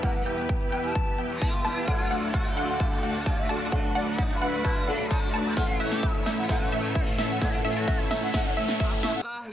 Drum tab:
HH |xxoxxxoxxxoxxxox|xxoxxxoxxxoxxxox|xxoxxxoxxxoxxxox|xxoxxxoxxxoxxxox|
SD |----------------|----------------|----------------|o--o--o-o-----o-|
BD |o---o---o---o---|o---o---o---o---|o---o---o---o---|o---o---o---o---|

HH |xxoxxxoxxxoxxxox|
SD |o-----o-o--o--o-|
BD |o---o---o---o---|